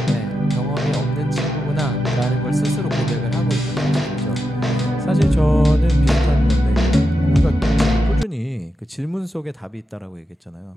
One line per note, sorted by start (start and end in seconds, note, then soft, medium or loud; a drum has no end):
0.00 5.18 B2 medium
0.00 5.18 G3 medium
0.00 5.18 D4 medium
0.00 5.18 B4 medium
0.00 5.18 G5 medium
0.07 0.26 D3 medium
0.07 0.26 G3 medium
0.07 0.27 B3 medium
0.07 closed hi-hat medium
0.31 2.40 D3 medium
0.31 2.41 G3 medium
0.31 2.42 B3 medium
0.51 closed hi-hat medium
0.77 snare soft
0.93 closed hi-hat medium
1.36 snare soft
1.36 closed hi-hat medium
1.79 closed hi-hat medium
2.05 snare soft
2.22 closed hi-hat medium
2.45 3.69 D3 medium
2.45 3.69 G3 medium
2.45 3.70 D4 medium
2.65 closed hi-hat medium
2.91 snare soft
3.08 closed hi-hat medium
3.33 closed hi-hat soft
3.51 open hi-hat medium
3.51 swell medium
3.75 4.02 D3 medium
3.75 4.02 G3 medium
3.75 4.02 B3 medium
3.75 snare soft
3.94 snare soft
3.94 closed hi-hat medium
4.18 closed hi-hat soft
4.36 closed hi-hat medium
4.62 snare soft
4.79 closed hi-hat medium
5.04 5.19 D3 medium
5.04 5.20 G3 medium
5.04 5.21 B3 medium
5.20 6.95 B1 loud
5.20 6.50 D3 medium
5.20 6.50 A3 medium
5.20 8.23 A3 medium
5.20 6.51 C#4 loud
5.20 8.23 B4 medium
5.20 8.23 F#5 medium
5.20 kick loud
5.20 closed hi-hat medium
5.65 closed hi-hat medium
5.90 closed hi-hat soft
6.07 snare loud
6.07 closed hi-hat loud
6.50 closed hi-hat medium
6.76 snare soft
6.93 7.56 E2 medium
6.93 7.12 D3 medium
6.93 7.12 A3 medium
6.93 7.12 C#4 loud
6.93 closed hi-hat medium
7.17 8.23 D3 medium
7.17 8.23 A3 medium
7.17 8.23 C#4 medium
7.36 kick loud
7.36 closed hi-hat medium
7.62 8.19 A1 medium
7.62 snare medium
7.79 snare loud
7.79 closed hi-hat medium